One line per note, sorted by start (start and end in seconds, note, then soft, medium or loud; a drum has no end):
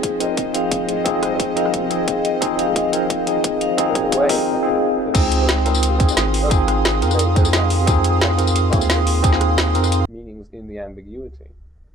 0.00 4.43 F3 medium
0.00 0.18 C4 medium
0.00 0.18 D#4 medium
0.00 0.18 F4 medium
0.00 0.19 G#4 loud
0.00 0.88 G#4 medium
0.00 4.42 C5 medium
0.00 4.43 D#5 medium
0.00 kick medium
0.00 closed hi-hat medium
0.20 0.52 C4 medium
0.20 0.52 D#4 medium
0.20 0.53 F4 medium
0.20 0.53 A#4 medium
0.20 0.37 D#5 medium
0.20 closed hi-hat medium
0.37 kick medium
0.37 closed hi-hat medium
0.53 1.03 C4 medium
0.53 1.03 D#4 medium
0.53 1.04 F4 medium
0.53 1.04 G#4 medium
0.53 0.70 F5 loud
0.53 closed hi-hat medium
0.71 kick loud
0.71 closed hi-hat loud
0.88 1.05 G#4 medium
0.88 closed hi-hat medium
1.04 1.54 C4 medium
1.04 1.55 D#4 medium
1.04 1.55 F4 medium
1.04 1.55 G#4 loud
1.04 kick medium
1.04 closed hi-hat medium
1.22 1.39 D#5 loud
1.22 cross-stick medium
1.22 closed hi-hat medium
1.40 kick medium
1.40 closed hi-hat medium
1.56 1.89 C4 medium
1.56 1.89 D#4 medium
1.56 1.89 F4 medium
1.56 1.89 A#4 medium
1.56 1.72 F5 loud
1.56 closed hi-hat medium
1.65 cross-stick soft
1.74 kick medium
1.74 closed hi-hat medium
1.90 2.39 C4 medium
1.90 2.40 D#4 medium
1.90 2.40 F4 medium
1.90 2.07 G#4 medium
1.90 2.40 G#4 medium
1.90 closed hi-hat medium
2.08 kick loud
2.08 closed hi-hat medium
2.25 2.41 D#5 loud
2.25 closed hi-hat medium
2.41 2.90 C4 loud
2.41 2.91 D#4 medium
2.41 2.91 F4 medium
2.41 2.91 G#4 loud
2.41 kick loud
2.41 closed hi-hat medium
2.59 2.74 F5 loud
2.59 closed hi-hat medium
2.76 kick loud
2.76 closed hi-hat medium
2.92 3.25 C4 medium
2.92 3.25 D#4 medium
2.92 3.25 F4 medium
2.92 3.09 G#4 medium
2.92 3.25 A#4 medium
2.92 closed hi-hat medium
3.10 kick loud
3.10 closed hi-hat medium
3.26 3.76 C4 medium
3.26 3.76 D#4 medium
3.26 3.76 F4 medium
3.26 3.77 G#4 medium
3.26 3.43 D#5 loud
3.26 closed hi-hat medium
3.44 kick loud
3.44 closed hi-hat medium
3.61 3.76 F5 loud
3.61 closed hi-hat medium
3.77 4.27 C4 loud
3.77 4.27 D#4 medium
3.77 4.28 F4 medium
3.77 4.28 G#4 loud
3.77 kick loud
3.77 closed hi-hat medium
3.95 4.11 G#4 medium
3.95 kick loud
3.95 closed hi-hat medium
4.12 kick loud
4.12 closed hi-hat medium
4.29 4.61 C4 medium
4.29 4.61 D#4 medium
4.29 4.62 F4 medium
4.29 4.62 A#4 medium
4.29 4.46 D#5 loud
4.29 kick loud
4.29 open hi-hat medium
4.63 5.12 C4 medium
4.63 5.12 D#4 medium
4.63 5.13 F4 medium
4.63 5.13 G#4 medium
5.14 6.07 C#2 loud
5.14 5.63 C4 loud
5.14 5.64 D#4 medium
5.14 5.64 F4 medium
5.14 5.64 G#4 loud
5.14 10.05 F5 medium
5.14 10.05 C6 medium
5.14 10.05 D#6 medium
5.14 kick loud
5.14 closed hi-hat medium
5.14 crash loud
5.14 tambourine soft
5.32 closed hi-hat medium
5.49 snare loud
5.49 closed hi-hat medium
5.49 tambourine soft
5.65 5.98 C4 medium
5.65 5.98 D#4 medium
5.65 5.98 F4 medium
5.65 5.98 A#4 medium
5.65 closed hi-hat medium
5.65 tambourine soft
5.74 tambourine medium
5.83 closed hi-hat loud
5.83 tambourine medium
5.99 6.48 C4 medium
5.99 6.49 D#4 medium
5.99 6.49 F4 medium
5.99 6.49 G#4 medium
5.99 kick loud
5.99 closed hi-hat medium
5.99 tambourine soft
6.09 tambourine medium
6.17 7.04 G#1 medium
6.17 snare loud
6.17 closed hi-hat loud
6.17 tambourine soft
6.34 open hi-hat medium
6.50 7.00 C4 loud
6.50 7.00 D#4 medium
6.50 7.00 F4 medium
6.50 7.01 G#4 loud
6.50 kick loud
6.50 closed hi-hat medium
6.50 tambourine soft
6.68 cross-stick medium
6.68 closed hi-hat medium
6.85 snare loud
6.85 closed hi-hat medium
6.85 tambourine soft
7.02 8.71 F2 medium
7.02 7.34 C4 medium
7.02 7.34 D#4 medium
7.02 7.34 F4 medium
7.02 7.34 A#4 medium
7.02 closed hi-hat medium
7.02 tambourine soft
7.11 cross-stick soft
7.11 tambourine medium
7.19 closed hi-hat medium
7.19 tambourine soft
7.35 7.85 C4 medium
7.35 7.85 D#4 medium
7.35 7.85 F4 medium
7.35 7.86 G#4 medium
7.35 kick loud
7.35 closed hi-hat medium
7.35 tambourine soft
7.45 tambourine medium
7.53 snare loud
7.53 closed hi-hat medium
7.53 tambourine soft
7.70 open hi-hat medium
7.86 8.36 C4 loud
7.86 8.36 D#4 medium
7.86 8.37 F4 medium
7.86 8.37 G#4 loud
7.86 kick loud
7.86 closed hi-hat medium
7.86 tambourine soft
8.04 closed hi-hat medium
8.21 snare loud
8.21 closed hi-hat medium
8.21 tambourine soft
8.38 8.70 C4 medium
8.38 8.70 D#4 medium
8.38 8.71 F4 medium
8.38 8.71 A#4 medium
8.38 closed hi-hat medium
8.38 tambourine soft
8.47 tambourine medium
8.56 closed hi-hat medium
8.56 tambourine soft
8.72 9.76 D#2 medium
8.72 9.21 C4 medium
8.72 9.22 D#4 medium
8.72 9.22 F4 medium
8.72 9.22 G#4 medium
8.72 kick loud
8.72 closed hi-hat medium
8.72 tambourine soft
8.81 tambourine medium
8.90 snare loud
8.90 closed hi-hat medium
8.90 tambourine soft
9.07 open hi-hat medium
9.23 9.72 C4 loud
9.23 9.73 D#4 medium
9.23 9.73 F4 medium
9.23 9.73 G#4 loud
9.23 kick loud
9.23 closed hi-hat medium
9.23 tambourine soft
9.33 snare soft
9.41 cross-stick medium
9.41 closed hi-hat medium
9.58 snare loud
9.58 closed hi-hat medium
9.58 tambourine soft
9.74 10.05 F2 medium
9.74 10.05 C4 medium
9.74 10.05 D#4 medium
9.74 10.05 F4 medium
9.74 10.05 A#4 medium
9.74 closed hi-hat medium
9.74 tambourine soft
9.84 cross-stick soft
9.84 tambourine medium
9.92 closed hi-hat medium
9.92 tambourine soft